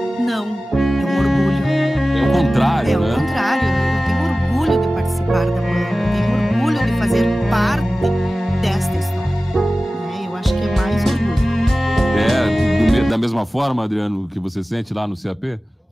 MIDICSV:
0, 0, Header, 1, 6, 480
1, 0, Start_track
1, 0, Tempo, 607903
1, 578, Time_signature, 4, 2, 24, 8
1, 10347, End_track
2, 0, Start_track
2, 0, Title_t, "String section"
2, 0, Program_c, 0, 48
2, 0, Note_on_c, 0, 66, 74
2, 0, Note_on_c, 0, 77, 62
2, 0, Note_on_c, 0, 82, 83
2, 549, Note_off_c, 0, 77, 0
2, 559, Note_off_c, 0, 66, 0
2, 560, Note_off_c, 0, 82, 0
2, 575, Note_on_c, 0, 80, 73
2, 576, Note_on_c, 0, 73, 62
2, 577, Note_on_c, 0, 65, 68
2, 2239, Note_off_c, 0, 73, 0
2, 2239, Note_off_c, 0, 80, 0
2, 2255, Note_on_c, 0, 81, 72
2, 2256, Note_on_c, 0, 72, 61
2, 4156, Note_off_c, 0, 81, 0
2, 4157, Note_off_c, 0, 72, 0
2, 4167, Note_on_c, 0, 73, 64
2, 4171, Note_on_c, 0, 82, 71
2, 6305, Note_off_c, 0, 65, 0
2, 6310, Note_off_c, 0, 73, 0
2, 6339, Note_on_c, 0, 66, 72
2, 6339, Note_on_c, 0, 77, 64
2, 8223, Note_off_c, 0, 82, 0
2, 8239, Note_off_c, 0, 66, 0
2, 8239, Note_off_c, 0, 77, 0
2, 8259, Note_on_c, 0, 68, 72
2, 8262, Note_on_c, 0, 84, 74
2, 8264, Note_on_c, 0, 77, 69
2, 10161, Note_off_c, 0, 84, 0
2, 10170, Note_on_c, 0, 85, 84
2, 10347, Note_off_c, 0, 68, 0
2, 10347, Note_off_c, 0, 77, 0
2, 10347, Note_off_c, 0, 85, 0
2, 10347, End_track
3, 0, Start_track
3, 0, Title_t, "Upright piano"
3, 0, Program_c, 1, 0
3, 0, Control_c, 1, 64, 127
3, 0, Note_on_c, 1, 58, 68
3, 0, Note_on_c, 1, 66, 60
3, 0, Note_on_c, 1, 77, 76
3, 498, Note_off_c, 1, 58, 0
3, 502, Note_off_c, 1, 66, 0
3, 504, Note_off_c, 1, 77, 0
3, 566, Note_on_c, 1, 56, 58
3, 573, Note_on_c, 1, 49, 50
3, 576, Note_on_c, 1, 65, 55
3, 583, Note_on_c, 1, 73, 68
3, 588, Control_c, 1, 64, 0
3, 725, Control_c, 1, 64, 127
3, 1264, Note_off_c, 1, 49, 0
3, 1432, Note_off_c, 1, 56, 0
3, 1438, Note_off_c, 1, 65, 0
3, 1441, Note_off_c, 1, 73, 0
3, 1769, Note_on_c, 1, 56, 56
3, 1775, Note_on_c, 1, 65, 52
3, 1781, Note_on_c, 1, 73, 68
3, 2244, Note_off_c, 1, 65, 0
3, 2248, Note_on_c, 1, 57, 55
3, 2253, Note_off_c, 1, 56, 0
3, 2256, Note_on_c, 1, 65, 53
3, 2259, Note_off_c, 1, 73, 0
3, 2266, Note_on_c, 1, 72, 65
3, 2267, Control_c, 1, 64, 0
3, 2419, Control_c, 1, 64, 127
3, 3113, Note_off_c, 1, 57, 0
3, 3117, Note_off_c, 1, 65, 0
3, 3122, Note_off_c, 1, 72, 0
3, 3690, Note_on_c, 1, 57, 77
3, 3696, Note_on_c, 1, 65, 67
3, 3708, Note_on_c, 1, 69, 87
3, 4163, Note_off_c, 1, 65, 0
3, 4168, Note_on_c, 1, 58, 78
3, 4173, Note_off_c, 1, 57, 0
3, 4175, Note_on_c, 1, 65, 61
3, 4176, Note_on_c, 1, 46, 57
3, 4182, Note_off_c, 1, 69, 0
3, 4182, Note_on_c, 1, 73, 83
3, 4186, Control_c, 1, 64, 0
3, 4335, Control_c, 1, 64, 127
3, 4865, Note_off_c, 1, 46, 0
3, 5033, Note_off_c, 1, 58, 0
3, 5037, Note_off_c, 1, 65, 0
3, 5040, Note_off_c, 1, 73, 0
3, 5607, Note_on_c, 1, 58, 68
3, 5617, Note_on_c, 1, 65, 59
3, 5623, Note_on_c, 1, 73, 68
3, 6258, Note_off_c, 1, 58, 0
3, 6263, Note_off_c, 1, 65, 0
3, 6266, Note_off_c, 1, 73, 0
3, 6326, Note_on_c, 1, 58, 62
3, 6333, Note_on_c, 1, 66, 55
3, 6345, Note_on_c, 1, 77, 60
3, 6348, Control_c, 1, 64, 0
3, 6501, Control_c, 1, 64, 127
3, 7193, Note_off_c, 1, 58, 0
3, 7196, Note_off_c, 1, 66, 0
3, 7202, Note_off_c, 1, 77, 0
3, 7532, Note_on_c, 1, 58, 68
3, 7539, Note_on_c, 1, 66, 69
3, 7549, Note_on_c, 1, 68, 84
3, 8181, Note_off_c, 1, 58, 0
3, 8184, Note_off_c, 1, 66, 0
3, 8189, Note_off_c, 1, 68, 0
3, 8252, Note_on_c, 1, 56, 58
3, 8261, Note_on_c, 1, 65, 54
3, 8266, Note_on_c, 1, 72, 71
3, 8267, Control_c, 1, 64, 0
3, 8393, Control_c, 1, 64, 127
3, 9116, Note_off_c, 1, 56, 0
3, 9120, Note_off_c, 1, 65, 0
3, 9123, Note_off_c, 1, 72, 0
3, 9448, Note_on_c, 1, 56, 62
3, 9458, Note_on_c, 1, 65, 60
3, 9466, Note_on_c, 1, 72, 66
3, 10099, Note_off_c, 1, 56, 0
3, 10104, Note_off_c, 1, 65, 0
3, 10108, Note_off_c, 1, 72, 0
3, 10164, Note_on_c, 1, 56, 65
3, 10172, Note_on_c, 1, 65, 59
3, 10174, Note_on_c, 1, 49, 57
3, 10181, Note_on_c, 1, 73, 68
3, 10190, Control_c, 1, 64, 0
3, 10347, Note_off_c, 1, 49, 0
3, 10347, Note_off_c, 1, 56, 0
3, 10347, Note_off_c, 1, 65, 0
3, 10347, Note_off_c, 1, 73, 0
3, 10347, End_track
4, 0, Start_track
4, 0, Title_t, "Cello"
4, 0, Program_c, 2, 42
4, 601, Note_on_c, 2, 61, 80
4, 813, Note_off_c, 2, 61, 0
4, 833, Note_on_c, 2, 61, 86
4, 1274, Note_off_c, 2, 61, 0
4, 1308, Note_on_c, 2, 63, 91
4, 1556, Note_on_c, 2, 61, 90
4, 1568, Note_off_c, 2, 63, 0
4, 1903, Note_on_c, 2, 58, 83
4, 1914, Note_off_c, 2, 61, 0
4, 2199, Note_off_c, 2, 58, 0
4, 2204, Note_on_c, 2, 58, 55
4, 2265, Note_on_c, 2, 57, 69
4, 2277, Note_off_c, 2, 58, 0
4, 2498, Note_on_c, 2, 60, 90
4, 2510, Note_off_c, 2, 57, 0
4, 3937, Note_off_c, 2, 60, 0
4, 4428, Note_on_c, 2, 53, 85
4, 4667, Note_on_c, 2, 56, 95
4, 4679, Note_off_c, 2, 53, 0
4, 5151, Note_on_c, 2, 58, 94
4, 5162, Note_off_c, 2, 56, 0
4, 5328, Note_off_c, 2, 58, 0
4, 5342, Note_on_c, 2, 60, 71
4, 5404, Note_on_c, 2, 58, 87
4, 5416, Note_off_c, 2, 60, 0
4, 5630, Note_off_c, 2, 58, 0
4, 5640, Note_on_c, 2, 58, 85
4, 5852, Note_off_c, 2, 58, 0
4, 5879, Note_on_c, 2, 56, 88
4, 6115, Note_on_c, 2, 54, 77
4, 6127, Note_off_c, 2, 56, 0
4, 7786, Note_off_c, 2, 54, 0
4, 8262, Note_on_c, 2, 56, 83
4, 8745, Note_on_c, 2, 58, 79
4, 8757, Note_off_c, 2, 56, 0
4, 8982, Note_off_c, 2, 58, 0
4, 8987, Note_on_c, 2, 58, 88
4, 9228, Note_on_c, 2, 60, 95
4, 9240, Note_off_c, 2, 58, 0
4, 9705, Note_on_c, 2, 63, 95
4, 9717, Note_off_c, 2, 60, 0
4, 10182, Note_on_c, 2, 61, 97
4, 10194, Note_off_c, 2, 63, 0
4, 10347, Note_off_c, 2, 61, 0
4, 10347, End_track
5, 0, Start_track
5, 0, Title_t, "Picked electric bass"
5, 0, Program_c, 3, 34
5, 577, Note_on_c, 3, 37, 74
5, 774, Note_off_c, 3, 37, 0
5, 939, Note_on_c, 3, 37, 75
5, 1037, Note_off_c, 3, 37, 0
5, 1059, Note_on_c, 3, 37, 80
5, 1255, Note_off_c, 3, 37, 0
5, 1300, Note_on_c, 3, 49, 81
5, 1495, Note_off_c, 3, 49, 0
5, 1540, Note_on_c, 3, 37, 88
5, 1736, Note_off_c, 3, 37, 0
5, 1779, Note_on_c, 3, 37, 88
5, 1975, Note_off_c, 3, 37, 0
5, 2013, Note_on_c, 3, 37, 81
5, 2211, Note_off_c, 3, 37, 0
5, 2258, Note_on_c, 3, 29, 70
5, 2651, Note_off_c, 3, 29, 0
5, 2857, Note_on_c, 3, 29, 77
5, 2955, Note_off_c, 3, 29, 0
5, 2971, Note_on_c, 3, 29, 91
5, 3170, Note_off_c, 3, 29, 0
5, 3210, Note_on_c, 3, 41, 81
5, 3410, Note_off_c, 3, 41, 0
5, 3455, Note_on_c, 3, 29, 77
5, 3652, Note_off_c, 3, 29, 0
5, 3697, Note_on_c, 3, 29, 88
5, 3894, Note_off_c, 3, 29, 0
5, 3937, Note_on_c, 3, 29, 80
5, 4177, Note_off_c, 3, 29, 0
5, 4177, Note_on_c, 3, 34, 73
5, 4570, Note_off_c, 3, 34, 0
5, 4777, Note_on_c, 3, 34, 85
5, 4875, Note_off_c, 3, 34, 0
5, 4895, Note_on_c, 3, 34, 84
5, 5092, Note_off_c, 3, 34, 0
5, 5139, Note_on_c, 3, 46, 85
5, 5335, Note_off_c, 3, 46, 0
5, 5377, Note_on_c, 3, 34, 86
5, 5573, Note_off_c, 3, 34, 0
5, 5614, Note_on_c, 3, 34, 81
5, 5812, Note_off_c, 3, 34, 0
5, 5857, Note_on_c, 3, 34, 83
5, 6054, Note_off_c, 3, 34, 0
5, 6097, Note_on_c, 3, 34, 81
5, 6294, Note_off_c, 3, 34, 0
5, 6333, Note_on_c, 3, 30, 76
5, 6532, Note_off_c, 3, 30, 0
5, 6699, Note_on_c, 3, 30, 66
5, 6796, Note_off_c, 3, 30, 0
5, 6820, Note_on_c, 3, 30, 84
5, 7016, Note_off_c, 3, 30, 0
5, 7059, Note_on_c, 3, 42, 78
5, 7255, Note_off_c, 3, 42, 0
5, 7303, Note_on_c, 3, 30, 81
5, 7497, Note_off_c, 3, 30, 0
5, 7540, Note_on_c, 3, 30, 81
5, 7736, Note_off_c, 3, 30, 0
5, 8259, Note_on_c, 3, 29, 85
5, 8455, Note_off_c, 3, 29, 0
5, 8614, Note_on_c, 3, 29, 80
5, 8714, Note_off_c, 3, 29, 0
5, 8735, Note_on_c, 3, 29, 89
5, 8933, Note_off_c, 3, 29, 0
5, 8979, Note_on_c, 3, 29, 84
5, 9175, Note_off_c, 3, 29, 0
5, 9218, Note_on_c, 3, 29, 94
5, 9415, Note_off_c, 3, 29, 0
5, 9459, Note_on_c, 3, 29, 78
5, 9655, Note_off_c, 3, 29, 0
5, 9694, Note_on_c, 3, 29, 78
5, 9893, Note_off_c, 3, 29, 0
5, 9935, Note_on_c, 3, 29, 78
5, 10133, Note_off_c, 3, 29, 0
5, 10174, Note_on_c, 3, 37, 92
5, 10347, Note_off_c, 3, 37, 0
5, 10347, End_track
6, 0, Start_track
6, 0, Title_t, "Drums"
6, 8257, Note_on_c, 9, 49, 73
6, 8259, Note_on_c, 9, 36, 99
6, 8336, Note_off_c, 9, 49, 0
6, 8338, Note_off_c, 9, 36, 0
6, 8496, Note_on_c, 9, 42, 71
6, 8498, Note_on_c, 9, 36, 82
6, 8575, Note_off_c, 9, 42, 0
6, 8577, Note_off_c, 9, 36, 0
6, 8731, Note_on_c, 9, 42, 91
6, 8735, Note_on_c, 9, 38, 96
6, 8810, Note_off_c, 9, 42, 0
6, 8814, Note_off_c, 9, 38, 0
6, 8975, Note_on_c, 9, 42, 65
6, 8978, Note_on_c, 9, 36, 73
6, 9054, Note_off_c, 9, 42, 0
6, 9057, Note_off_c, 9, 36, 0
6, 9215, Note_on_c, 9, 36, 80
6, 9218, Note_on_c, 9, 42, 83
6, 9294, Note_off_c, 9, 36, 0
6, 9297, Note_off_c, 9, 42, 0
6, 9454, Note_on_c, 9, 42, 70
6, 9458, Note_on_c, 9, 36, 65
6, 9533, Note_off_c, 9, 42, 0
6, 9537, Note_off_c, 9, 36, 0
6, 9696, Note_on_c, 9, 38, 94
6, 9699, Note_on_c, 9, 42, 94
6, 9775, Note_off_c, 9, 38, 0
6, 9778, Note_off_c, 9, 42, 0
6, 9935, Note_on_c, 9, 42, 55
6, 10014, Note_off_c, 9, 42, 0
6, 10175, Note_on_c, 9, 36, 102
6, 10175, Note_on_c, 9, 42, 83
6, 10254, Note_off_c, 9, 36, 0
6, 10254, Note_off_c, 9, 42, 0
6, 10347, End_track
0, 0, End_of_file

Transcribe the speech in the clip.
não, é um orgulho é o contrário, é né? É o contrário. Eu tenho orgulho de participar da banda, tenho orgulho de fazer parte desta história. Né? Eu acho que é mais orgulho. É do, da mesma forma, Adriano, que você sente lá no CAP?